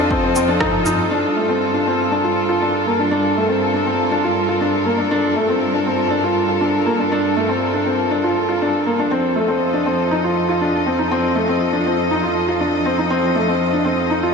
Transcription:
0.00 1.08 F2 medium
0.00 1.11 F3 medium
0.00 9.11 F4 medium
0.00 14.34 A4 medium
0.00 1.11 D#5 medium
0.11 0.22 C4 medium
0.11 kick loud
0.23 0.34 C4 medium
0.36 0.47 C4 medium
0.36 shaker medium
0.48 0.59 D4 medium
0.60 0.82 D#4 medium
0.60 kick loud
0.60 cross-stick medium
0.60 mid tom medium
0.86 1.08 D#4 medium
0.86 mid tom medium
0.86 shaker medium
1.10 9.08 G2 medium
1.10 9.10 G3 medium
1.10 1.33 D4 medium
1.36 1.47 A3 medium
1.49 1.70 C4 medium
1.74 1.84 D4 medium
1.78 9.10 A#4 medium
1.87 2.08 C4 medium
2.12 2.22 D4 medium
2.24 2.46 F4 medium
2.49 2.59 F4 medium
2.62 2.83 D4 medium
2.87 2.97 A#3 medium
2.99 3.10 D4 medium
3.11 3.33 D4 medium
3.37 3.47 A3 medium
3.49 3.70 C4 medium
3.74 3.84 D4 medium
3.86 4.08 C4 medium
4.11 4.22 D4 medium
4.24 4.45 F4 medium
4.49 4.59 F4 medium
4.61 4.83 D4 medium
4.86 4.97 A#3 medium
4.98 5.09 D4 medium
5.11 5.33 D4 medium
5.36 5.47 A3 medium
5.49 5.70 C4 medium
5.74 5.84 D4 medium
5.86 6.08 C4 medium
6.10 6.21 D4 medium
6.24 6.45 F4 medium
6.49 6.59 F4 medium
6.61 6.83 D4 medium
6.86 6.97 A#3 medium
6.99 7.09 D4 medium
7.12 7.33 D4 medium
7.36 7.47 A3 medium
7.49 7.70 C4 medium
7.73 7.84 D4 medium
7.86 8.08 C4 medium
8.11 8.22 D4 medium
8.24 8.45 F4 medium
8.49 8.59 F4 medium
8.62 8.83 D4 medium
8.86 8.97 A#3 medium
8.99 9.10 D4 medium
9.10 14.34 F2 medium
9.10 14.34 F3 medium
9.10 9.33 C4 medium
9.21 14.34 F4 medium
9.36 9.47 A3 medium
9.36 14.34 D#5 medium
9.48 9.70 C4 medium
9.73 9.84 D4 medium
9.86 10.08 C4 medium
10.11 10.22 D#4 medium
10.24 10.46 F4 medium
10.49 10.59 F4 medium
10.61 10.83 D4 medium
10.86 10.97 C4 medium
10.99 11.09 D#4 medium
11.11 11.33 C4 medium
11.35 11.46 A3 medium
11.48 11.70 C4 medium
11.73 11.84 D4 medium
11.86 12.08 C4 medium
12.11 12.22 D#4 medium
12.23 12.45 F4 medium
12.48 12.59 F4 medium
12.60 12.82 D4 medium
12.85 12.96 C4 medium
12.98 13.09 D#4 medium
13.10 13.32 C4 medium
13.35 13.46 A3 medium
13.48 13.70 C4 medium
13.73 13.84 D4 medium
13.85 14.07 C4 medium
14.10 14.21 D#4 medium
14.23 14.34 F4 medium

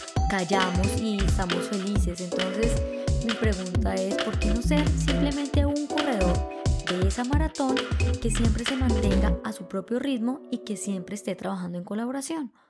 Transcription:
0.00 0.15 E4 medium
0.00 0.15 G4 medium
0.00 0.15 D5 medium
0.00 1.97 E5 medium
0.00 0.15 F#5 medium
0.08 closed hi-hat medium
0.16 0.29 A1 loud
0.16 0.28 G5 medium
0.16 kick loud
0.30 closed hi-hat soft
0.39 open hi-hat loud
0.53 0.61 A3 loud
0.53 0.61 C4 medium
0.53 0.61 G4 medium
0.53 0.61 B4 loud
0.53 0.84 G5 medium
0.53 closed hi-hat medium
0.61 clap loud
0.75 kick medium
0.75 cross-stick soft
0.75 closed hi-hat medium
0.84 0.96 E2 medium
0.84 0.92 A3 medium
0.84 0.92 C4 medium
0.84 0.92 G4 medium
0.84 0.92 B4 medium
0.84 open hi-hat loud
0.84 claves medium
0.97 closed hi-hat medium
1.20 1.27 A1 medium
1.20 clap medium
1.20 closed hi-hat medium
1.28 1.41 E1 medium
1.28 kick loud
1.28 open hi-hat loud
1.42 closed hi-hat medium
1.51 1.60 A3 medium
1.51 1.60 C4 medium
1.51 1.60 G4 medium
1.51 1.60 B4 medium
1.51 clap loud
1.65 closed hi-hat soft
1.73 open hi-hat loud
1.87 closed hi-hat medium
1.96 2.08 B1 loud
1.96 4.25 B3 medium
1.96 kick loud
2.18 open hi-hat loud
2.32 2.61 B3 medium
2.32 2.61 D4 medium
2.32 2.61 A4 medium
2.32 2.61 C#5 medium
2.32 closed hi-hat medium
2.40 clap loud
2.54 cross-stick soft
2.54 closed hi-hat soft
2.63 2.75 F#1 medium
2.63 3.51 B3 medium
2.63 3.51 D4 medium
2.63 3.51 A4 medium
2.63 3.51 C#5 medium
2.63 cross-stick medium
2.63 open hi-hat loud
2.63 claves medium
2.77 kick medium
2.77 closed hi-hat medium
3.08 3.20 F#1 medium
3.08 kick loud
3.08 open hi-hat loud
3.21 closed hi-hat medium
3.30 clap loud
3.30 closed hi-hat medium
3.44 kick loud
3.52 6.14 D4 medium
3.52 open hi-hat loud
3.66 closed hi-hat medium
3.75 3.87 D2 loud
3.75 kick loud
3.97 open hi-hat loud
4.09 4.20 D4 medium
4.09 4.20 F4 medium
4.09 6.06 A4 medium
4.09 4.20 C5 medium
4.09 4.20 E5 loud
4.09 closed hi-hat medium
4.19 clap loud
4.33 kick medium
4.33 cross-stick soft
4.33 closed hi-hat soft
4.42 4.54 A1 medium
4.42 4.51 D4 medium
4.42 4.51 F4 medium
4.42 4.51 C5 medium
4.42 4.51 E5 medium
4.42 open hi-hat loud
4.42 claves medium
4.56 closed hi-hat medium
4.64 5.30 A1 medium
4.78 clap medium
4.87 kick loud
4.87 open hi-hat loud
5.00 closed hi-hat medium
5.09 5.18 D4 medium
5.09 5.18 F4 medium
5.09 5.18 C5 medium
5.09 5.18 E5 medium
5.09 clap loud
5.09 closed hi-hat medium
5.31 8.05 E4 medium
5.31 open hi-hat loud
5.45 7.33 B4 medium
5.45 closed hi-hat medium
5.54 5.66 E2 loud
5.54 kick loud
5.76 open hi-hat loud
5.90 6.19 E4 medium
5.90 6.19 G4 medium
5.90 6.19 D5 medium
5.90 6.19 F#5 medium
5.90 closed hi-hat medium
5.99 clap loud
6.12 cross-stick soft
6.12 closed hi-hat soft
6.21 6.33 B1 medium
6.21 7.32 E4 medium
6.21 7.32 G4 medium
6.21 8.05 G4 medium
6.21 7.32 D5 medium
6.21 7.32 F#5 medium
6.21 cross-stick medium
6.21 open hi-hat loud
6.21 claves medium
6.35 kick medium
6.35 closed hi-hat medium
6.66 6.78 E1 medium
6.66 kick loud
6.66 open hi-hat loud
6.79 closed hi-hat medium
6.88 clap loud
6.88 closed hi-hat soft
7.02 kick loud
7.10 open hi-hat loud
7.24 closed hi-hat medium
7.33 7.45 A1 loud
7.33 9.12 A4 loud
7.33 kick loud
7.52 9.12 C6 medium
7.52 open hi-hat loud
7.69 7.78 A3 medium
7.69 7.78 C4 medium
7.69 7.78 G4 medium
7.69 7.78 B4 loud
7.69 closed hi-hat medium
7.78 clap loud
7.91 kick medium
7.91 cross-stick soft
7.91 closed hi-hat soft
8.00 8.12 E2 medium
8.00 8.09 A3 medium
8.00 8.09 C4 medium
8.00 8.09 G4 medium
8.00 8.09 B4 medium
8.00 open hi-hat loud
8.00 claves medium
8.14 closed hi-hat medium
8.22 8.44 E1 medium
8.36 clap medium
8.45 8.57 G1 medium
8.45 kick loud
8.45 open hi-hat loud
8.58 closed hi-hat medium
8.67 clap loud
8.67 closed hi-hat soft
8.81 9.05 D2 medium
8.89 8.98 A3 loud
8.89 8.98 C4 medium
8.89 8.98 G4 medium
8.89 8.98 B4 loud
8.89 open hi-hat loud
9.03 9.11 A1 medium
9.03 9.09 A3 medium
9.03 9.09 C4 medium
9.03 9.09 G4 medium
9.03 9.09 B4 medium
9.03 closed hi-hat medium
9.12 9.33 B1 medium
9.12 9.29 B3 medium
9.12 10.87 B3 medium
9.12 9.30 D4 medium
9.12 9.30 A4 medium
9.12 9.30 C#5 medium
9.12 snare loud
9.20 10.87 F#4 medium
9.27 10.87 C#5 medium
9.32 10.87 D5 medium

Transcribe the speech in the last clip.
callamos y estamos felices. Entonces, mi pregunta es, ¿por qué no ser simplemente un corredor de esa maratón que siempre se mantenga a su propio ritmo y que siempre esté trabajando en colaboración?